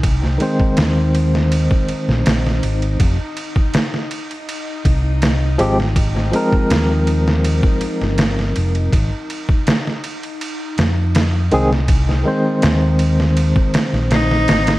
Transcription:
<<
  \new Staff \with { instrumentName = "Cello" } { \time 4/4 \key aes \major \tempo 4 = 81 r1 | r1 | r1 | r1 |
r2. ees'4 | }
  \new Staff \with { instrumentName = "Synth drone" } { \time 4/4 \key aes \major ees'1~ | ees'1~ | ees'1~ | ees'1~ |
ees'1 | }
  \new Staff \with { instrumentName = "Tine electric piano" } { \time 4/4 \key aes \major r8 <ees aes c' c''>2.~ <ees aes c' c''>8 | r2. r8 <f aes c' g'>8 | r8 <f aes c' bes'>2.~ <f aes c' bes'>8 | r2. r8 <ees aes c' aes'>8 |
r8 <ees aes c' c''>2.~ <ees aes c' c''>8 | }
  \new Staff \with { instrumentName = "Fingered electric bass" } { \clef bass \time 4/4 \key aes \major c,8 r8 ees,4~ ees,16 r8 bes,,16 bes,,8 aes,,8 | f,,16 r2 r16 c,4 aes,,8~ | aes,,8 r8 ees,4~ ees,16 r8 g,,8. f,,8 | aes,,16 r2 r16 f,4 c,8~ |
c,8 r8 ees,4~ ees,16 r8 bes,,8. aes,,8 | }
  \new DrumStaff \with { instrumentName = "Drums" } \drummode { \time 4/4 <bd cymr>16 sn16 cymr16 bd16 <cymr sn>8 cymr16 sn16 cymr16 bd16 cymr16 sn16 <cymr sn>16 sn16 cymr16 cymr16 | <bd cymr>8 cymr16 bd16 <cymr sn>16 sn16 cymr16 cymr16 cymr8 <bd cymr>8 <cymr sn>8 cymr16 sn16 | <bd cymr>16 sn16 cymr16 bd16 <cymr sn>8 cymr16 sn16 cymr16 bd16 cymr16 sn16 <cymr sn>16 sn16 cymr16 cymr16 | <bd cymr>8 cymr16 bd16 <cymr sn>16 sn16 cymr16 cymr16 cymr8 <cymr sn>8 <cymr sn>8 cymr16 sn16 |
<bd cymr>16 sn8. <cymr sn>8 cymr16 sn16 cymr16 bd16 <cymr sn>16 sn16 <cymr sn>16 sn16 <cymr sn>16 <cymr sn>16 | }
>>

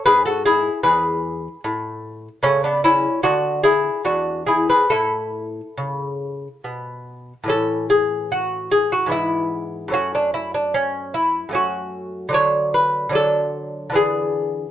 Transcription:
<<
  \new Staff \with { instrumentName = "Lute" } { \time 3/4 \key a \major \tempo 4 = 74 <gis' b'>16 <fis' a'>16 <e' gis'>8 <gis' b'>4 r4 | <a cis'>16 <b d'>16 <cis' e'>8 <d' fis'>8 <e' gis'>8 <d' fis'>8 <e' gis'>16 <gis' b'>16 | <e' a'>2 r4 | a'8 gis'8 fis'8 gis'16 fis'16 e'4 |
fis'16 d'16 e'16 d'16 cis'8 e'8 fis'4 | cis''8 b'8 a'4 gis'4 | }
  \new Staff \with { instrumentName = "Lute" } { \clef bass \time 3/4 \key a \major gis,4 e,4 a,4 | cis4 d4 e,4 | a,4 cis4 b,4 | <a, e cis'>2 <gis, e b>4 |
<fis, a cis'>2 <fis, a cis'>4 | <d fis d'>4 <d fis d'>4 <d e b>4 | }
>>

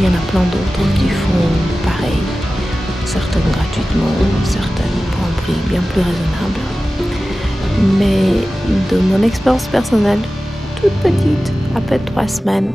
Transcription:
<<
  \new Staff \with { instrumentName = "Lead electric guitar" } { \time 4/4 \key d \major \tempo 4 = 203 <d' d''>8 <fis' fis''>8 <fis' fis''>8 <e' e''>8 <d' d''>8 <d' d''>8 <b b'>8 <a a'>8~ | <a a'>4. r2 <d' d''>8 | <e' e''>8 <fis' fis''>8 <fis' fis''>8. <e' e''>8. <d' d''>8 <d' d''>8 <fis' fis''>8~ | <fis' fis''>8 <e' e''>8 <d' d''>4 r8 <fis' fis''>8 <d' d''>8 <e' e''>8 |
<d' d''>8. <c' c''>8. <b b'>8 <a a'>4. <c' c''>8~ | <c' c''>8 <d' d''>8 <e' e''>8 <fis' fis''>4 <fis' fis''>8 <d' d''>8 <e' e''>8 | <d' d''>8. <cis' cis''>16 <d' d''>8 <d' d''>4 <fis' fis''>8 <e' e''>8 <d' d''>8~ | <d' d''>2. r8 d''8~ |
d''1~ | d''1 | }
  \new Staff \with { instrumentName = "Overdriven electric guitar" } { \clef bass \time 4/4 \key d \major <d, a, d a fis'>1 | <d, a, d a fis'>1 | <b, fis b d' fis' b'>1 | <d, a, d a fis'>1 |
r1 | r1 | r1 | r1 |
r1 | r1 | }
  \new Staff \with { instrumentName = "Distorted electric guitar" } { \clef bass \time 4/4 \key d \major <d, a, d>4 <d, a, d>4 <d, a, d>4 <d, a, d>4 | <d, a, d>4 <d, a, d>4 <d, a, d>4 <d, a, d>4 | <b, fis b>4 <b, fis b>4 <b, fis b>4 <b, fis b>4 | <d, a, d>4 <d, a, d>4 <d, a, d>4 <d, a, d>4 |
<d, a, d>4 <d, a, d>4 <d, a, d>4 <d, a, d>4 | <d, a, d>4 <d, a, d>4 <d, a, d>4 <d, a, d>4 | <b, fis b>4 <b, fis b>4 <b, fis b>4 <b, fis b>4 | <g, d g>4 <g, d g>4 <g, d g>4 <g, d g>8 <d, a, d>8~ |
<d, a, d>1~ | <d, a, d>1 | }
  \new Staff \with { instrumentName = "Picked electric bass" } { \clef bass \time 4/4 \key d \major d,,8 d,,8 d,,8 d,,8 d,,4 fis,,8 d,,8 | d,,8 d,,8 d,8 d,,8 d,,8 d,,8 d,,8 d,,8 | b,,8 b,,8 b,,8 b,,8 b,,4 d,,8 b,,8 | d,,8 d,,8 d,8 d,,8 d,,8 d,,8 d,,8 d,,8 |
d,,8 d,,8 d,,4 d,,8 d,,8 d,,8 d,,8 | d,,8 d,,8 d,,4 d,,8 d,,8 d,,8 a,,8 | b,,8 b,,8 b,,4 b,,8 b,,8 b,,8 b,,8 | g,,8 g,,8 g,,4 g,,8 g,,8 g,,8 d,,8~ |
d,,1~ | d,,1 | }
  \new DrumStaff \with { instrumentName = "Drums" } \drummode { \time 4/4 <cymc bd>8 sn8 <bd cymr>8 sn8 <bd cymr>8 sn8 <bd cymr>8 sn8 | <bd cymr>8 sn8 <bd cymr>8 sn8 <bd cymr>8 sn8 <bd cymr>8 sn8 | <bd cymr>8 sn8 <bd cymr>8 sn8 <bd cymr>8 sn8 <bd cymr>8 sn8 | <bd cymr>8 sn8 <bd cymr>8 sn8 <bd sn>8 tommh8 <bd toml>8 tomfh8 |
<cymc bd>8 sn8 <hho bd>8 sn16 bd16 <hho bd>8 sn8 <hho bd>8 sn16 bd16 | <hho bd>8 sn8 <hho bd>8 sn16 bd16 <hho bd>8 sn8 <hho bd>8 sn16 bd16 | <hho bd>8 sn8 <hho bd>8 sn16 bd16 <hho bd>8 sn8 <hho bd>8 sn16 bd16 | <hho bd>8 sn8 <hho bd>8 sn16 bd16 <bd sn>4 <bd toml>8 <cymc bd>8 |
r4 r4 r4 r4 | r4 r4 r4 r4 | }
>>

